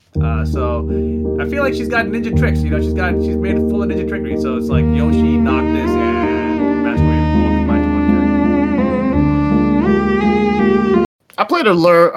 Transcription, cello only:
4.72 A#3
5.49 D#4
5.86 F4
6.23 D#4
6.59 D4
6.96 D#4
7.70 D4
8.78 C4
9.13 D4
9.86 G4
10.21 G#4
10.59 G4
10.94 F4

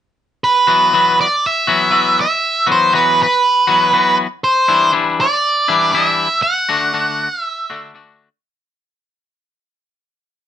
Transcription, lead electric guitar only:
0.44 B4
1.21 D5
1.46 E5
2.21 E5
2.72 C5
2.95 B4
3.23 B4
4.44 C5
5.21 D5
5.92 D#5
6.09 E5
6.43 F#5
7.42 E5

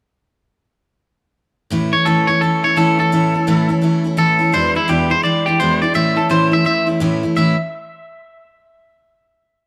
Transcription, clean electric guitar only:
1.93 C#5
2.05 A4
2.27 C#5
2.41 A4
2.64 C#5
2.77 A4
3.00 A4
4.18 A4
4.54 C5
4.76 E4
4.89 G4
5.11 C5
5.24 D5
5.46 G4
5.60 C5
5.82 D5
5.95 E5
6.17 A4
6.31 C5
6.53 E5
6.66 E5
7.37 E5

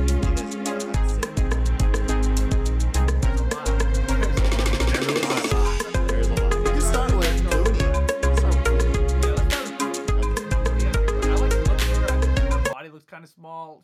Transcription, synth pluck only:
5.51 G#4
5.94 C5
6.37 A#4
6.51 G#4
6.65 G#4
6.94 A#4
7.51 C5
7.80 C#5
8.09 C#5
8.23 C#5
8.66 A#4
8.95 G#4
9.23 G#4
10.09 G#4
10.52 C5
10.94 A#4
11.08 G#4
11.22 G#4
11.51 A#4
12.08 C5
12.37 C#5
12.65 C#5

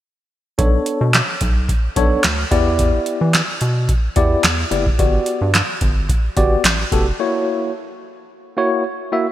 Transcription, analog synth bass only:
0.59 B1
1.01 B2
1.41 B1
1.97 B1
2.24 D2
2.51 E2
3.21 E3
3.61 B2
4.16 E2
4.44 E2
4.71 F#1
4.99 G1
5.41 G2
5.81 G1
6.37 G1
6.64 A1
6.92 F1

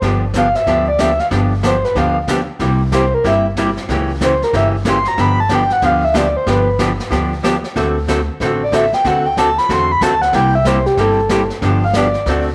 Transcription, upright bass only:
0.02 G1
0.67 D2
1.31 G1
1.95 D2
2.60 C2
3.24 G1
3.89 C#2
4.53 G1
5.18 G1
5.82 D2
6.47 G1
7.11 D2
7.76 D2
8.40 A1
9.05 D2
9.69 E2
10.01 D2
10.33 C2
10.97 G1
11.62 G1
12.26 D2

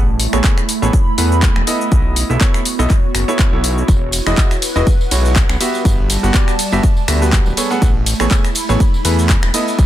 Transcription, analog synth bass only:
Already playing: A1
0.33 A1
0.82 A1
1.18 E2
1.56 E1
1.92 B1
2.30 B1
2.79 B1
3.15 F#1
3.53 B1
3.88 E1
4.26 E1
4.76 E1
5.11 B1
5.49 B1
5.85 G1
6.23 G1
6.72 G1
7.08 D2
7.46 D1
7.82 A1
8.20 A1
8.69 A1
9.05 E2
9.43 E1
9.79 B1

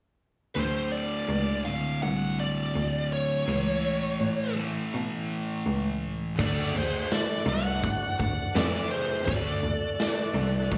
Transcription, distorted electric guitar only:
0.55 D2 A2 D3
1.65 D2 A2 D3
3.46 A2 E3 A3
4.55 A2 E3 A3
6.37 D2
6.74 D2
7.45 C3
7.82 D2
8.19 D2
8.54 F2
9.26 D2
9.62 D2
10.33 C3
10.71 D2

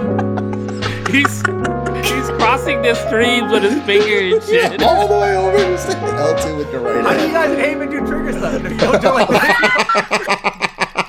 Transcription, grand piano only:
Already playing: B4
0.00 G#3
0.04 B3 C#4
0.10 F#4
1.48 F#4
1.61 A#3 B3 D#4
1.65 F4
1.87 F#4
2.05 G#4
2.24 A#4
2.44 B4
2.66 C#5
2.83 D#5
3.06 E5
3.21 A#3 C4 F4 G#4 F5
3.41 G#5
4.84 F5
4.96 D#5
5.10 F5
5.23 F#5
5.44 C#5
5.64 C5
5.84 F4
6.03 G#4
6.23 C#5
6.43 C5
6.65 A#4
6.85 G#4
6.93 A#3 C#4 F4 F#4
7.05 G4
7.28 F#4
7.45 C#4
7.96 A3 C4 F#4
8.01 G#4

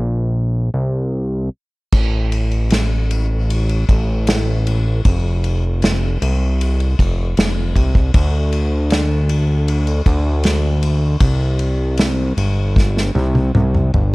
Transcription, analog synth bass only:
Already playing: A#1
0.74 C2
1.93 A1
3.89 A1
5.06 F1
6.22 C2
6.99 F1
7.38 F1
7.75 C2
8.14 D2
10.06 D2
11.21 C2
12.37 G1
13.15 C2
13.55 C2
13.94 G1

